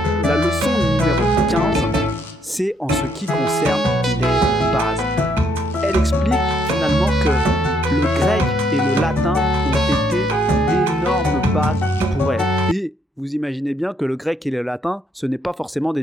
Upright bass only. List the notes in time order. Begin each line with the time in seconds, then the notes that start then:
Already playing: E2
0.80 B1
1.37 A1
1.75 A1
1.94 A1
2.89 A1
3.84 B1
4.41 A1
5.37 E2
5.93 D2
6.88 D2
7.45 E2
8.40 G#2
8.96 D2
9.92 A1
10.48 D2
11.43 F#2
12.00 F#2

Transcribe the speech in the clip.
la leçon numéro 15, c'est en ce qui concerne les bases. Elle explique finalement que le grec et le latin ont été d'énormes bases pour elle. Et vous imaginez bien que le grec et le latin, ce n'est pas forcément des